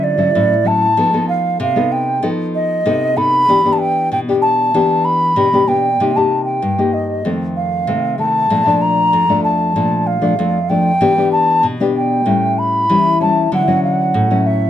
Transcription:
Already playing: D3 F#3 C#4 E4
0.04 D5
0.18 F#3 C#4 E4
0.35 A2 F#3 C#4 E4
0.64 F#3 C#4 E4 A5
0.97 F3 B3 D#4 A4
1.13 B3 D#4 A4
1.29 F5
1.60 C3 F5
1.76 B3 D#4 A4
1.92 G5
2.23 F3 B3 D#4 A4
2.55 D#5
2.86 C3 B3 D#4 A4
3.16 B3 D#4 A4 B5
3.48 E3 B3 D4 G4
3.65 B3 D4 G4
3.73 A5
3.79 G5
4.12 B2 G5
4.28 B3 D4 G4
4.42 A5
4.74 E3 B3 D4 G4
5.05 B5
5.36 B2 B3 D4 G4
5.53 B3 D4 G4
5.67 B3 D4 G4 G5
6.00 C3 A#3 D#4 G4
6.16 A#3 D#4 G4 A5
6.45 G5
6.62 G2
6.78 A#3 D#4 G4
6.93 D#5
7.25 F2 D#3 A3 C4
7.56 F5
7.87 C3 D#3 A3 C4
8.18 D#3 A3 C4 A5
8.50 A#2 F3 A3 D4
8.66 F3 A3 D4
8.82 A#5
9.13 F2
9.29 F3 A3 D4
9.44 A5
9.76 A#2 F3 A3 D4
10.07 F5
10.21 F3 A3 D4
10.39 F2 F3 A3 D4
10.69 F3 A3 D4 G5
11.01 E3 B3 D4 G4
11.17 B3 D4 G4
11.32 A5
11.63 B2
11.80 B3 D4 G4
11.96 G5
12.26 A2 G3 C#4 E4
12.59 B5
12.89 E3 G3 C#4 E4
13.20 G3 C#4 E4 A5
13.52 D3 F#3 C#4 E4 F#5
13.68 F#3 C#4 E4
13.84 F#5
14.14 A2
14.30 F#3 C#4 E4
14.46 E5

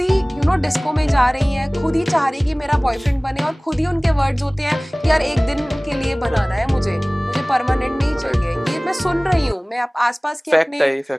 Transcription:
0.09 D2 A#3 C4 F#4 A5, kick, closed hi-hat
0.30 closed hi-hat
0.42 F#2, kick, closed hi-hat
0.63 F#5
0.75 snare, closed hi-hat
0.96 kick
1.08 D2 E5, kick, closed hi-hat
1.40 G1 D5, kick, closed hi-hat
1.73 A#3 F4 A4 A#4, closed hi-hat
2.06 snare, closed hi-hat
2.40 kick, closed hi-hat
2.72 A3 A#3 F4, kick, closed hi-hat
2.93 closed hi-hat
3.06 A#1, kick, closed hi-hat
3.38 snare, closed hi-hat
3.72 F#1, closed hi-hat
4.04 G1, kick, closed hi-hat
4.38 closed hi-hat
4.70 C5, snare, closed hi-hat
4.93 D5, snare
5.03 A3 A#3 F4 F5, kick, closed hi-hat
5.36 E5, kick, snare, closed hi-hat
5.58 snare, closed hi-hat
5.70 G1 D5, snare, closed hi-hat
5.92 C5, snare
6.03 A#4, closed hi-hat, mid tom
6.25 C5, mid tom
6.36 A#1 E5, closed hi-hat, floor tom
6.58 floor tom
6.69 G1 A#3 D4 F4 G4 A4 D5, kick, closed hi-hat
7.02 closed hi-hat
7.33 snare, closed hi-hat
7.68 A#3 D4 F4 G4 A4, kick, closed hi-hat
8.00 A#4, kick, closed hi-hat
8.22 closed hi-hat
8.34 A#1 D5, kick, closed hi-hat
8.54 A#3 D4 F4 G4 A4
8.66 C5, snare, closed hi-hat
8.99 F#1 A#4, closed hi-hat
9.32 G1 B3 D4 E4 F4 A4, kick, closed hi-hat

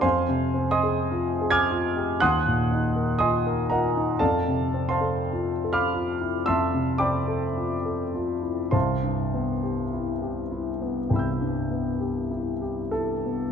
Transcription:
0.01 F2 C5 F5 G#5 C6
0.29 C3
0.54 C4
0.71 D#5 G#5 C6 D#6
0.83 G#4
1.11 F4
1.41 G#4
1.50 G#5 D6 F6 G#6
1.70 F4
1.96 G4
2.20 D#2 F#5 C6 D#6 F#6
2.47 A#2
2.71 D#4
2.96 A#4
3.19 F4 D#5 G#5 C6 D#6
3.46 A#4
3.70 F4 A#4 D#5 F#5 A#5
3.96 D#4
4.19 F2 A4 D5 F5 A5
4.48 C3
4.74 C4
4.89 C5 F5 A5 C6
5.01 A4
5.33 F4
5.64 A4
5.73 F5 B5 D6 F6
5.93 F4
6.21 E4
6.46 F2 E5 A5 C6 E6
6.74 C3
6.98 C4 D5 G5 B5 D6
7.28 A4
7.57 F4
7.85 A4
8.14 F4
8.42 E4
8.71 C2 C5 F5 A5 C6
9.03 G2
9.34 B3
9.63 G4
9.94 E4
10.22 G4
10.52 E4
10.82 B3
11.10 C2 G5 B5
11.16 E6 G6
11.41 G2
11.71 B3
12.00 G4
12.31 E4
12.62 G4
12.91 E4 A4
13.26 B3

